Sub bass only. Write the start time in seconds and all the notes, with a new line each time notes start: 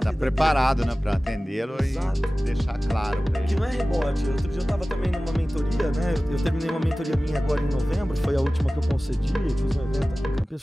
0.02 G1
1.13 F1
1.79 G1
2.91 G1
3.35 D2
3.57 G1
4.47 F1
4.69 F1
5.35 G1
7.13 G1
8.24 D2
8.91 G1
10.02 G1